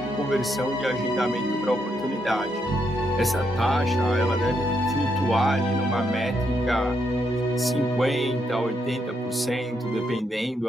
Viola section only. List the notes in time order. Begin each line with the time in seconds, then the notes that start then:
Already playing: G#4
0.04 A3
0.51 G#3
0.94 F#3 F#4
1.38 D#4
1.81 G#4
2.68 A3 F#4
3.55 B3
4.43 B3 E4
4.90 C4
5.37 B3 E4
6.35 B3 F#4